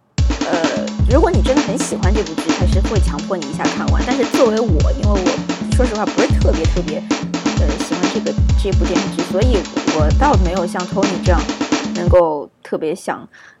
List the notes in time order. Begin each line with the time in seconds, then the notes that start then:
0.18 kick, ride
0.30 snare
0.41 snare, ride
0.53 snare
0.64 snare, ride
0.76 ride, high conga
0.87 ride
0.99 kick, low conga
1.11 kick, ride
1.33 kick, ride, high conga
1.46 snare
1.57 snare, ride
1.68 low conga
1.80 snare, ride
1.92 high conga
2.03 kick, ride
2.15 snare
2.26 ride
2.38 snare
2.49 snare, ride
2.61 kick, high conga
2.72 kick, ride
2.85 snare
2.96 kick, ride
3.07 ride, low conga
3.18 ride, high conga
3.42 ride
3.53 low conga
3.65 snare, ride
3.77 high conga
3.88 kick, ride
4.00 snare
4.11 snare, ride
4.23 snare
4.34 snare, ride
4.46 ride, high conga
4.57 ride
4.68 kick, low conga
4.80 kick, ride
5.03 kick, ride, high conga
5.15 snare
5.26 snare, ride
5.38 low conga
5.49 snare, ride
5.61 high conga
5.72 kick, ride
5.84 snare
5.95 ride
6.07 snare
6.18 snare, ride
6.30 kick, high conga
6.41 kick, ride
6.53 snare
6.65 kick, ride
6.77 ride, low conga
6.87 ride, high conga
7.11 snare, ride
7.23 low conga
7.34 snare, ride
7.45 snare, ride, high conga
7.57 kick, ride
7.69 snare
7.80 snare, ride
7.92 snare
8.03 snare, ride
8.15 ride, high conga
8.26 ride
8.38 kick, low conga
8.49 kick, ride
8.72 kick, ride, high conga
8.84 snare
8.96 snare, ride
9.06 low conga
9.19 snare, ride
9.30 high conga
9.42 kick, ride
9.54 snare
9.65 ride
9.77 snare
9.88 snare, ride
9.99 kick, high conga
10.10 kick, ride
10.22 snare
10.33 kick, ride
10.45 ride, low conga
10.57 ride, high conga
10.80 ride
10.92 low conga
11.03 snare, ride
11.15 high conga
11.26 kick, ride
11.38 snare
11.49 snare, ride
11.61 snare
11.72 snare, ride
11.84 ride, high conga
11.95 ride
12.07 kick, low conga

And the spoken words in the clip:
呃，如果你真的很喜欢这部剧，它是会强迫你一下看完。但是作为我，因为我说实话不是特别特别，呃，喜欢这个这部电视剧，所以我倒没有像 Tony 这样 能够特别想